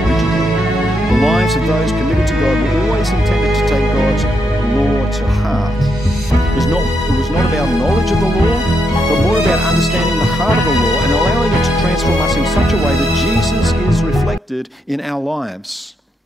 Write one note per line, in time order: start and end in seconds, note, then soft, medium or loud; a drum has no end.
0.00 2.10 A1 medium
0.00 2.16 A1 medium
0.00 2.10 C#3 medium
0.00 2.14 A3 medium
0.00 2.10 C#4 medium
0.00 2.09 A4 medium
0.00 2.14 A4 medium
0.00 2.09 C#5 medium
0.00 2.10 E5 medium
0.04 0.20 A2 medium
0.04 0.56 E3 medium
0.04 0.59 E4 loud
0.04 0.57 E4 medium
0.04 0.56 E5 medium
0.04 taiko loud
0.32 0.47 A2 medium
0.57 0.73 A2 medium
0.57 0.96 F#3 medium
0.57 0.96 F#4 medium
0.57 0.99 F#4 medium
0.57 0.96 F#5 medium
0.83 0.99 A2 medium
0.96 1.09 G#3 medium
0.96 1.09 G#4 medium
0.96 1.11 G#4 medium
0.96 1.09 G#5 medium
1.08 1.25 A2 medium
1.08 1.61 A3 medium
1.08 1.61 A4 medium
1.08 1.60 A4 loud
1.08 1.61 A5 medium
1.08 2.62 B5 medium
1.08 taiko medium
1.35 1.51 A2 medium
1.59 1.77 A2 medium
1.59 2.12 E3 medium
1.59 2.11 E4 medium
1.59 2.15 E4 medium
1.59 2.13 E5 medium
1.87 2.03 A3 medium
2.12 6.11 G#1 medium
2.12 6.30 G#1 medium
2.12 2.29 G#2 medium
2.12 6.30 B2 medium
2.12 2.65 D#3 medium
2.12 6.31 G#3 medium
2.12 2.67 D#4 medium
2.12 2.66 D#4 medium
2.12 6.30 G#4 medium
2.12 6.31 B4 medium
2.12 6.07 B4 medium
2.12 2.66 D#5 medium
2.12 6.12 D#5 medium
2.12 6.11 G#5 medium
2.12 taiko medium
2.39 2.55 G#2 medium
2.65 2.82 G#2 medium
2.65 3.05 E3 medium
2.65 3.05 E4 medium
2.65 3.04 E4 medium
2.65 3.05 E5 medium
2.92 3.08 G#2 medium
3.04 3.18 F#3 medium
3.04 3.17 F#4 medium
3.04 3.19 F#4 medium
3.04 3.18 F#5 medium
3.17 3.34 G#2 medium
3.17 3.96 G#3 medium
3.17 3.94 G#4 loud
3.17 3.95 G#4 medium
3.17 3.96 G#5 medium
3.17 taiko medium
3.45 3.60 G#2 medium
3.70 3.86 G#2 medium
3.95 4.22 D#3 medium
3.95 4.12 G#3 medium
3.95 4.23 D#4 medium
3.95 4.22 D#4 medium
3.95 4.22 D#5 medium
4.22 5.76 G#2 medium
4.22 4.38 G#2 medium
4.22 5.79 G#3 medium
4.22 5.76 G#4 medium
4.22 taiko medium
4.22 reverse cymbal medium
4.48 4.64 G#2 medium
4.48 6.02 D#4 soft
4.48 6.02 D#5 soft
4.74 4.90 G#2 medium
5.00 5.16 G#2 medium
5.26 5.42 G#2 medium
5.26 taiko medium
5.53 5.69 G#2 medium
5.53 taiko high medium
5.79 5.95 G#2 medium
5.79 taiko mid medium
6.05 6.21 G#3 medium
6.05 taiko low medium
6.31 10.44 E1 medium
6.31 6.39 E1 medium
6.31 6.39 E2 medium
6.31 6.48 E2 loud
6.31 10.44 E3 medium
6.31 10.44 G#3 medium
6.31 10.45 G#3 medium
6.31 6.56 B3 medium
6.31 10.44 E4 medium
6.31 10.45 E4 medium
6.31 7.84 E4 soft
6.31 10.45 G#4 medium
6.31 7.31 B4 medium
6.31 10.45 B4 medium
6.31 7.84 E5 soft
6.31 7.31 B5 loud
6.31 taiko loud
6.31 impact medium
6.57 6.66 E1 medium
6.57 6.65 E2 medium
6.57 6.74 E2 medium
6.57 6.66 G#3 soft
6.84 6.92 E1 medium
6.84 6.92 E2 medium
6.84 7.00 E2 medium
6.84 6.92 E3 soft
7.09 7.19 E1 medium
7.09 7.25 E2 medium
7.09 7.18 E2 medium
7.09 7.18 G#3 medium
7.09 taiko low-mid medium
7.35 7.44 E1 medium
7.35 7.51 E2 loud
7.35 7.44 E2 medium
7.35 7.60 B3 medium
7.35 7.87 G#4 medium
7.35 7.87 G#5 loud
7.61 7.71 E1 medium
7.61 7.70 E2 medium
7.61 7.77 E3 medium
7.61 7.70 G#3 medium
7.87 7.96 E1 medium
7.87 8.02 E2 medium
7.87 7.96 E2 medium
7.87 7.97 E3 medium
7.87 8.39 G#4 medium
7.87 8.39 G#5 medium
8.14 8.23 E1 medium
8.14 8.22 E2 medium
8.14 8.29 E3 medium
8.14 8.23 G#3 medium
8.14 taiko low-mid medium
8.39 8.48 E1 medium
8.39 8.55 E2 loud
8.39 8.48 E2 medium
8.39 8.65 B3 medium
8.39 8.92 B4 medium
8.39 8.91 B5 loud
8.39 taiko loud
8.65 8.74 E1 medium
8.65 8.81 E2 medium
8.65 8.74 E2 medium
8.65 8.75 G#3 soft
8.91 9.00 E1 medium
8.91 9.07 E2 medium
8.91 9.00 E2 medium
8.91 9.03 E3 medium
8.91 9.31 C#5 loud
8.91 9.30 C#6 loud
8.95 10.46 G#5 medium
9.18 9.27 E1 medium
9.18 9.26 E2 medium
9.18 9.34 E2 medium
9.18 9.28 G#3 medium
9.18 taiko low-mid medium
9.31 9.44 D#5 loud
9.31 9.44 D#6 loud
9.43 9.53 E1 loud
9.43 9.53 E2 loud
9.43 9.60 E2 loud
9.43 9.69 B3 medium
9.43 9.97 E5 loud
9.43 9.96 E6 loud
9.70 9.78 E1 medium
9.70 9.79 E2 medium
9.70 9.86 E3 medium
9.70 9.80 G#3 medium
9.95 10.05 E1 medium
9.95 10.12 E2 medium
9.95 10.04 E2 medium
9.95 10.05 E3 medium
9.95 10.47 B4 loud
9.95 10.47 B5 loud
10.22 10.31 E1 medium
10.22 10.31 E2 medium
10.22 10.38 E3 medium
10.22 10.32 G#3 medium
10.22 taiko low-mid medium
10.47 14.38 E1 medium
10.47 10.57 E1 loud
10.47 10.64 E2 loud
10.47 10.57 E2 loud
10.47 14.38 E3 medium
10.47 14.38 G#3 medium
10.47 14.36 G#3 medium
10.47 10.74 B3 loud
10.47 14.38 E4 medium
10.47 14.36 E4 medium
10.47 14.38 G#4 loud
10.47 14.38 B4 medium
10.47 11.50 B4 loud
10.47 11.51 B5 loud
10.47 taiko loud
10.75 10.83 E1 medium
10.75 10.83 E2 medium
10.75 10.90 E2 medium
10.75 10.84 G#3 medium
11.00 11.09 E1 medium
11.00 11.16 E2 medium
11.00 11.09 E2 medium
11.00 11.08 E3 medium
11.27 11.35 E1 medium
11.27 11.35 E2 medium
11.27 11.43 E2 medium
11.27 11.35 G#3 medium
11.27 taiko low-mid medium
11.52 11.61 E1 medium
11.52 11.61 E2 medium
11.52 11.69 E2 loud
11.52 11.77 B3 medium
11.52 12.05 G#4 loud
11.52 13.05 B4 medium
11.52 12.04 G#5 loud
11.52 13.06 B5 medium
11.79 11.87 E1 medium
11.79 11.87 E2 medium
11.79 11.95 E3 medium
11.79 11.88 G#3 medium
12.04 12.13 E1 medium
12.04 12.20 E2 medium
12.04 12.13 E2 medium
12.04 12.13 E3 medium
12.04 12.44 C#5 loud
12.04 12.43 C#6 loud
12.30 12.39 E1 medium
12.30 12.39 E2 medium
12.30 12.46 E3 medium
12.30 12.38 G#3 medium
12.30 taiko low-mid medium
12.44 12.57 B4 medium
12.44 12.58 B5 medium
12.57 12.65 E1 medium
12.57 12.73 E2 loud
12.57 12.65 E2 medium
12.57 12.81 B3 medium
12.57 14.11 E5 medium
12.57 14.14 E6 loud
12.57 taiko loud
12.83 12.91 E1 medium
12.83 12.99 E2 medium
12.83 12.92 E2 medium
12.83 12.92 G#3 medium
13.09 13.18 E1 medium
13.09 13.25 E2 medium
13.09 13.17 E2 medium
13.09 13.18 E3 medium
13.35 13.43 E1 medium
13.35 13.43 E2 medium
13.35 13.51 E2 medium
13.35 13.44 G#3 medium
13.35 14.38 G#5 medium
13.35 taiko low-mid medium
13.61 13.69 E1 medium
13.61 13.77 E2 medium
13.61 13.69 E2 medium
13.61 13.86 B3 medium
13.87 13.96 E1 medium
13.87 13.96 E2 medium
13.87 14.03 E3 medium
13.87 13.95 G#3 medium
13.87 taiko low-mid medium
14.13 14.22 E1 medium
14.13 14.21 E2 medium
14.13 14.29 E2 medium
14.13 14.22 E3 medium
14.13 14.38 F#4 soft
14.13 14.38 F#5 medium
14.13 taiko mid medium